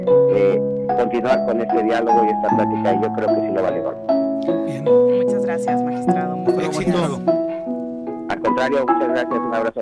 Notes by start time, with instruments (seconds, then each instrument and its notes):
Already playing: felt piano F#3 D#4 F#4
0.07 felt piano C#3, music box B4
0.50 felt piano G#3
0.89 felt piano G#4, music box F#5
1.30 felt piano G#3, music box E5
1.70 felt piano E4, music box F#5
2.09 felt piano G#3, music box G#5
2.49 felt piano A2, music box A5
2.88 felt piano E3, music box F#5
3.28 felt piano E4, music box E5
3.68 felt piano E3, music box C#5
4.08 felt piano C#4, music box E5
4.47 felt piano E3, music box C#5
4.86 felt piano B2, music box B4
5.27 felt piano G#3
5.67 felt piano B2, music box F#5
6.07 felt piano F#3, music box F#5
6.47 felt piano F#4, music box D#5
6.86 felt piano F#3
7.27 felt piano E3, music box E5
7.66 felt piano B3
8.07 felt piano G#4
8.47 felt piano B3, music box B5
8.88 felt piano E4 G#5, music box E6
9.09 felt piano E5
9.30 felt piano B3, music box C#6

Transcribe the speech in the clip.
eh, continuar con este diálogo y esta plática y yo creo que sí lo va legal. Bien. Muchas gracias, magistrado. Muy días. Al contrario, muchas gracias. Un abrazo